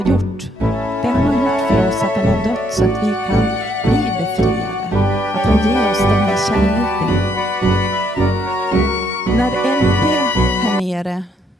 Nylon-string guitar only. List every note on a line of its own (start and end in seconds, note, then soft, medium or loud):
0.05 0.14 B2 medium
0.05 0.14 F#3 medium
0.05 0.15 B3 medium
0.05 0.15 D4 medium
0.05 0.15 F#4 medium
0.60 0.69 E3 medium
0.60 0.69 A3 medium
0.60 0.69 C#4 medium
0.60 0.69 E4 medium
1.14 1.24 E3 medium
1.14 1.24 A3 medium
1.14 1.24 C#4 medium
1.14 1.24 E4 medium
1.69 1.78 E3 medium
1.69 1.78 A3 medium
1.69 1.79 C#4 medium
1.69 1.79 E4 medium
2.23 2.32 E3 medium
2.23 2.32 A3 medium
2.23 2.33 C#4 medium
2.23 2.33 E4 medium
2.76 2.86 E3 medium
2.76 2.86 A3 medium
2.76 2.86 D4 medium
2.76 2.86 F#4 medium
3.30 3.40 E3 medium
3.30 3.40 A3 medium
3.30 3.40 D4 medium
3.30 3.40 F#4 medium
3.84 3.93 E3 medium
3.84 3.93 A3 medium
3.84 3.94 D4 medium
3.84 3.94 F#4 medium
4.38 4.47 E3 medium
4.38 4.47 A3 medium
4.38 4.48 D4 medium
4.38 4.48 F#4 medium
4.91 5.01 B2 medium
4.91 5.01 D3 medium
4.91 5.01 G3 medium
4.91 5.01 B3 medium
4.91 5.01 G4 medium
5.45 5.55 B2 medium
5.45 5.55 D3 medium
5.45 5.55 G3 medium
5.45 5.55 B3 medium
5.45 5.55 G4 medium
5.99 6.08 B2 medium
5.99 6.09 D3 medium
5.99 6.09 G3 medium
5.99 6.09 B3 medium
5.99 6.09 G4 medium
6.54 6.63 B2 medium
6.54 6.63 D3 medium
6.54 6.63 G3 medium
6.54 6.63 B3 medium
6.54 6.63 G4 medium
7.07 7.17 B2 medium
7.07 7.17 F#3 medium
7.07 7.17 B3 medium
7.07 7.17 D4 medium
7.07 7.17 F#4 medium
7.62 7.71 B2 medium
7.62 7.71 F#3 medium
7.62 7.71 B3 medium
7.62 7.71 D4 medium
7.62 7.71 F#4 medium
8.16 8.26 C#3 medium
8.16 8.26 F#3 medium
8.16 8.26 A#3 medium
8.16 8.26 C#4 medium
8.16 8.26 F#4 medium
8.71 8.80 C#3 medium
8.71 8.81 F#3 medium
8.71 8.81 A#3 medium
8.71 8.81 C#4 medium
8.71 8.81 F#4 medium
9.26 9.35 B2 medium
9.26 9.35 F#3 medium
9.26 9.35 B3 medium
9.26 9.36 D4 medium
9.26 9.36 F#4 medium
9.80 9.90 B2 medium
9.80 9.90 F#3 medium
9.80 9.90 B3 medium
9.80 9.90 D4 medium
9.80 9.90 F#4 medium
10.35 10.44 B2 medium
10.35 10.44 F#3 medium
10.35 10.45 B3 medium
10.35 10.45 D4 medium
10.35 10.45 F#4 medium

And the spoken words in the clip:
gjort. Det han har gjort för oss, att han har dött så att vi kan bli befriade. Att han ger oss den här kärleken. När LP här nere